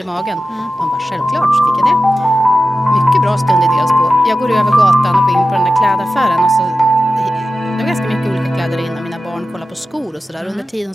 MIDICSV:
0, 0, Header, 1, 3, 480
1, 0, Start_track
1, 0, Key_signature, 0, "minor"
1, 0, Tempo, 413793
1, 201, Time_signature, 4, 2, 24, 8
1, 12545, End_track
2, 0, Start_track
2, 0, Title_t, "Celesta"
2, 0, Program_c, 0, 8
2, 201, Note_on_c, 0, 81, 98
2, 409, Note_off_c, 0, 81, 0
2, 441, Note_on_c, 0, 84, 76
2, 649, Note_off_c, 0, 84, 0
2, 681, Note_on_c, 0, 84, 74
2, 889, Note_off_c, 0, 84, 0
2, 920, Note_on_c, 0, 83, 80
2, 1372, Note_off_c, 0, 83, 0
2, 1401, Note_on_c, 0, 84, 77
2, 1609, Note_off_c, 0, 84, 0
2, 1642, Note_on_c, 0, 86, 82
2, 1849, Note_off_c, 0, 86, 0
2, 1882, Note_on_c, 0, 84, 72
2, 2089, Note_off_c, 0, 84, 0
2, 2120, Note_on_c, 0, 83, 100
2, 2328, Note_off_c, 0, 83, 0
2, 2362, Note_on_c, 0, 79, 77
2, 2569, Note_off_c, 0, 79, 0
2, 2601, Note_on_c, 0, 81, 77
2, 2809, Note_off_c, 0, 81, 0
2, 2841, Note_on_c, 0, 83, 80
2, 3292, Note_off_c, 0, 83, 0
2, 3321, Note_on_c, 0, 84, 82
2, 3529, Note_off_c, 0, 84, 0
2, 3561, Note_on_c, 0, 83, 90
2, 4012, Note_off_c, 0, 83, 0
2, 4041, Note_on_c, 0, 81, 96
2, 4249, Note_off_c, 0, 81, 0
2, 4282, Note_on_c, 0, 84, 74
2, 4489, Note_off_c, 0, 84, 0
2, 4521, Note_on_c, 0, 84, 98
2, 4729, Note_off_c, 0, 84, 0
2, 4760, Note_on_c, 0, 83, 80
2, 5212, Note_off_c, 0, 83, 0
2, 5240, Note_on_c, 0, 84, 73
2, 5448, Note_off_c, 0, 84, 0
2, 5480, Note_on_c, 0, 86, 86
2, 5688, Note_off_c, 0, 86, 0
2, 5722, Note_on_c, 0, 84, 81
2, 5929, Note_off_c, 0, 84, 0
2, 5961, Note_on_c, 0, 83, 99
2, 6169, Note_off_c, 0, 83, 0
2, 6201, Note_on_c, 0, 79, 81
2, 6409, Note_off_c, 0, 79, 0
2, 6441, Note_on_c, 0, 81, 83
2, 6649, Note_off_c, 0, 81, 0
2, 6680, Note_on_c, 0, 83, 82
2, 7132, Note_off_c, 0, 83, 0
2, 7161, Note_on_c, 0, 84, 74
2, 7369, Note_off_c, 0, 84, 0
2, 7400, Note_on_c, 0, 81, 82
2, 7608, Note_off_c, 0, 81, 0
2, 7882, Note_on_c, 0, 81, 79
2, 9275, Note_off_c, 0, 81, 0
2, 12545, End_track
3, 0, Start_track
3, 0, Title_t, "Ambient pad"
3, 0, Program_c, 1, 92
3, 201, Note_on_c, 1, 48, 83
3, 201, Note_on_c, 1, 57, 76
3, 201, Note_on_c, 1, 64, 74
3, 201, Note_on_c, 1, 71, 88
3, 7835, Note_off_c, 1, 48, 0
3, 7835, Note_off_c, 1, 57, 0
3, 7835, Note_off_c, 1, 64, 0
3, 7835, Note_off_c, 1, 71, 0
3, 7881, Note_on_c, 1, 48, 82
3, 7881, Note_on_c, 1, 64, 76
3, 7882, Note_on_c, 1, 57, 73
3, 7882, Note_on_c, 1, 71, 91
3, 11746, Note_off_c, 1, 48, 0
3, 11746, Note_off_c, 1, 57, 0
3, 11746, Note_off_c, 1, 64, 0
3, 11746, Note_off_c, 1, 71, 0
3, 12545, End_track
0, 0, End_of_file